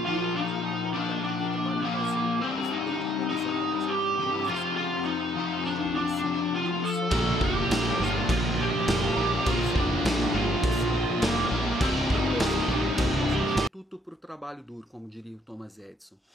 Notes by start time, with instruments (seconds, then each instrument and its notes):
0.05 overdriven electric guitar A#2 F3 A#3, lead electric guitar F4
0.36 lead electric guitar D#4
0.94 overdriven electric guitar A#2 F3 A#3, lead electric guitar D4
1.24 lead electric guitar D4
1.82 overdriven electric guitar A#2 F3 A#3, lead electric guitar A#3
2.41 overdriven electric guitar C2 G2 C3, lead electric guitar C4
2.71 lead electric guitar D#4
3.29 overdriven electric guitar C2 G2 C3, lead electric guitar D#4
3.88 lead electric guitar G4
4.17 overdriven electric guitar C2 G2 C3
4.47 overdriven electric guitar F2 C3 F3, lead electric guitar F4
4.76 lead electric guitar F4
5.05 lead electric guitar D#4
5.35 overdriven electric guitar F2 C3 F3
5.66 lead electric guitar D4
5.96 lead electric guitar D4
6.23 overdriven electric guitar F2 C3 F3
6.55 lead electric guitar F4
6.84 lead electric guitar A4
7.11 fingered electric bass A#1, overdriven electric guitar A#2 F3 A#3 D4 F4 A#4, kick, crash
7.41 fingered electric bass F1, lead electric guitar G4, kick
7.70 fingered electric bass A#1, snare, crash
8.00 fingered electric bass G1, overdriven electric guitar A#2 F3 A#3, lead electric guitar F4
8.29 fingered electric bass A#1, lead electric guitar F4, kick, crash
8.58 distorted electric guitar A#2 F3 A#3, lead electric guitar G4
8.88 fingered electric bass F1, overdriven electric guitar A#2 F3 A#3, snare, crash
9.17 fingered electric bass A#1, overdriven electric guitar A#2 F3 A#3 D4 F4 A#4
9.46 fingered electric bass A#1, overdriven electric guitar A#2 F3 A#3 D4 F4 A#4, lead electric guitar F4, kick, crash
9.76 fingered electric bass F1, lead electric guitar D4, kick
10.05 fingered electric bass A#1, snare, crash
10.33 fingered electric bass G1, overdriven electric guitar A#2 F3 A#3, lead electric guitar F4
10.63 fingered electric bass A#1, kick, crash
10.92 distorted electric guitar A#2 F3 A#3
11.21 fingered electric bass F1, overdriven electric guitar A#2 F3 A#3, lead electric guitar A#3, snare, crash
11.51 fingered electric bass A#1, overdriven electric guitar A#2 F3 A#3 D4 F4 A#4
11.79 fingered electric bass C1, overdriven electric guitar C2 G2 C3, lead electric guitar C4, kick, crash
11.84 overdriven electric guitar G3 D#4
12.10 fingered electric bass G1, lead electric guitar D#4, kick
12.39 fingered electric bass C1, snare, crash
12.68 fingered electric bass A#1, overdriven electric guitar C2 G2 C3, lead electric guitar D#4
12.98 fingered electric bass C1, kick, crash
13.15 lead electric guitar D4
13.27 distorted electric guitar C2 G2 C3
13.32 lead electric guitar G4
13.56 fingered electric bass G1, overdriven electric guitar C2 G2 C3, snare, crash